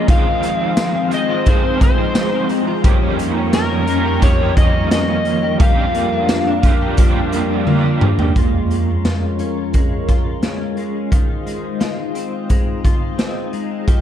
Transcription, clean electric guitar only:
Already playing: G#3 C#4
0.09 D#3 F4
0.26 C4
0.43 G#3
0.60 C4
0.78 G#3
0.95 C4
1.12 G#3
1.29 F4
1.46 D#3 F4
1.64 C4
1.81 G#3
1.98 C4
2.15 G#3
2.33 C4
2.50 G#3
2.67 F4
2.85 F3 G4
3.02 C#4
3.19 A#3
3.36 C#4
3.54 A#3
3.70 C#4
3.88 A#3
4.05 G4
4.22 F3 G4
4.40 C#4
4.57 A#3
4.74 C#4
4.91 A#3
5.08 C#4
5.26 A#3
5.43 G4
5.60 F3 G4
5.77 D4
5.95 A#3
6.12 D4
6.30 A#3
6.47 D4
6.64 A#3
6.81 G4
6.99 F3 G4
7.16 D4
7.33 A#3
7.50 D4
7.67 A#3
7.85 D4
8.02 A#3
8.19 G4
8.36 G#3 F4
8.71 G#3
9.05 F4
9.40 C#4
9.74 G#3
10.09 F4
10.43 C#4
10.78 G#3
11.12 D#3 F4
11.46 G#3
11.80 F4
12.15 C4
12.50 G#3
12.84 F4
13.18 C4
13.53 G#3
13.88 F3 G4

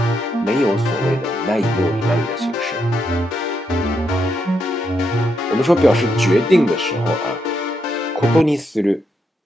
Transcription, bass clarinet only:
Already playing: A#2
0.34 A#3
0.72 A#2
0.98 C3
1.63 A#2
1.76 G2
1.89 A2
2.02 A#2
2.40 A#3
2.79 A#2
3.05 F2
3.70 F2
3.83 D2
3.96 D#2
4.08 F#2
4.47 F#3
4.86 F#2
5.12 A#2
5.77 F#2
5.90 A#2
6.02 A2
6.15 A#2
6.54 A#3
6.93 A#2
8.22 A#2

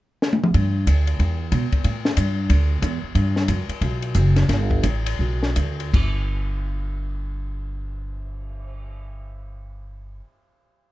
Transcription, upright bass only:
0.54 G2
0.87 D2
1.19 E2
1.52 B2
1.72 muted upright bass stroke
1.84 A2
2.17 G2
2.49 D2
2.82 E2
3.04 muted upright bass stroke
3.15 G2
3.48 F#2
3.69 muted upright bass stroke
3.81 B1
4.15 F#1
4.49 G1
4.83 A1
5.19 B1
5.56 D2
5.94 G1

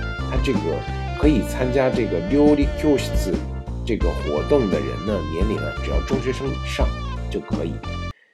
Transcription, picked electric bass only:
0.19 C2
0.53 A1
0.87 C2
1.23 A#1
1.93 A1
2.27 F1
2.62 D1
2.97 A1
3.33 C2
3.67 A#1
4.02 C2
4.37 A#1
4.71 A1
5.07 F1
5.41 A1
5.77 C2
6.12 A1
6.46 C2
6.80 A#1
7.50 A1
7.85 F1

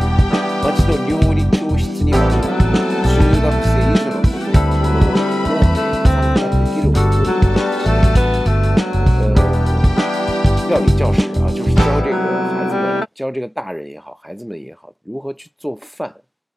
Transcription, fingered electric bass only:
Already playing: E1
0.63 muted fingered electric bass stroke
0.79 G1
1.10 muted fingered electric bass stroke
1.23 F#1
1.71 E1
2.01 E1
2.13 A1
2.60 A1
3.05 B1
3.65 A1
4.55 D2
5.46 muted fingered electric bass stroke
5.62 E2
5.93 muted fingered electric bass stroke
6.05 D2
6.36 muted fingered electric bass stroke
6.53 C2
6.83 D2
6.96 G1
7.43 G1
7.86 A1
8.46 G1
8.94 F#1
9.07 B1
9.37 E1
10.28 muted fingered electric bass stroke
10.45 G1
10.76 muted fingered electric bass stroke
10.88 F#1
11.36 E1
11.66 E1
11.78 A1

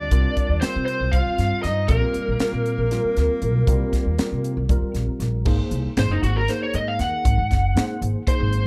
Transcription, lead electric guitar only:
Already playing: D5
0.61 C5
0.86 C5
1.12 F5
1.63 D#5
1.88 A#4
5.99 C5
6.11 D#4
6.23 F#4
6.36 A#4
6.49 C5
6.63 C#5
6.76 D#5
6.88 F5
7.01 F#5
8.28 C5

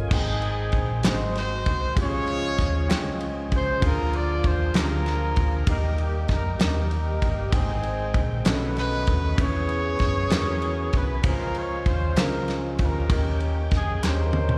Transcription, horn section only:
0.12 C4 D#4 G#4
1.05 D#4 F#4 C5
1.38 D#4 F#4 C5
2.00 F4 G#4 C#5
3.55 C5
3.85 F4 A#4
4.16 D5
4.47 C5
4.75 F4 A#4
5.68 D#4 G4 A#4
6.01 G4
6.32 A#4
6.61 D#4 G4 A#4
7.54 C4 D#4 G#4
8.47 D#4 F#4 B4
8.78 D#4 F#4 B4
9.40 G#4 C#5
10.96 B4
11.25 F4 A#4
11.58 C#5
11.87 C5
12.19 A#4
12.82 C#4 G4 A#4
13.75 G#4
14.05 A#3 C#4 G4 C5

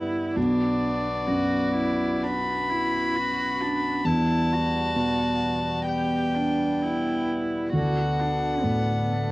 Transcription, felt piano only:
Already playing: G2 D3
0.36 B1
1.27 F#2
4.05 E2
4.96 B2
7.73 D2
8.64 A2

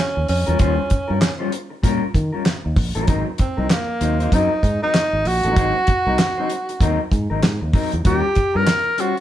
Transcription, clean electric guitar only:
0.15 muted clean electric guitar stroke
0.47 G3 C#4 F4 A#4
0.59 G3 C#4 F4 C5
0.78 muted clean electric guitar stroke
0.90 muted clean electric guitar stroke
1.08 G3 C#4 F4 A#4
1.20 muted clean electric guitar stroke
1.39 G3 C#4 F4 C5
1.52 muted clean electric guitar stroke
1.70 muted clean electric guitar stroke
1.83 G3 C#4 F4 A#4
2.14 muted clean electric guitar stroke
2.32 G3 C#4 F4 A#4
2.45 muted clean electric guitar stroke
2.65 muted clean electric guitar stroke
2.95 G3 C#4 F4 A#4
3.07 F#3 C4 D#4 A#4
3.26 muted clean electric guitar stroke
3.38 muted clean electric guitar stroke
3.57 F#3 C4 D#4 A#4
3.88 muted clean electric guitar stroke
4.00 F#3 C4 D#4 C5
4.20 F#3 C4 D#4 C5
4.33 F#3 C4 D#4 A#4
4.63 muted clean electric guitar stroke
4.82 F#3 C4 D#4 A#4
4.95 muted clean electric guitar stroke
5.13 muted clean electric guitar stroke
5.44 F#3 C4 D#4 A#4
5.57 F#3 C4 D#4 C5
5.75 muted clean electric guitar stroke
5.88 muted clean electric guitar stroke
6.07 F#3 C4 D#4 A#4
6.38 F#3 C4 D#4 C5
6.51 muted clean electric guitar stroke
6.69 muted clean electric guitar stroke
6.81 F#3 C4 D#4 A#4
7.12 muted clean electric guitar stroke
7.30 F#3 C4 D#4 A#4
7.43 muted clean electric guitar stroke
7.61 muted clean electric guitar stroke
7.73 F#3 C4 D#4 A#4
7.93 muted clean electric guitar stroke
8.04 G3 C#4 F4 A#4
8.24 muted clean electric guitar stroke
8.36 muted clean electric guitar stroke
8.54 G3 C#4 F4 A#4
8.66 muted clean electric guitar stroke
8.85 muted clean electric guitar stroke
8.98 G3 C#4 F4 C5
9.16 F4 C5

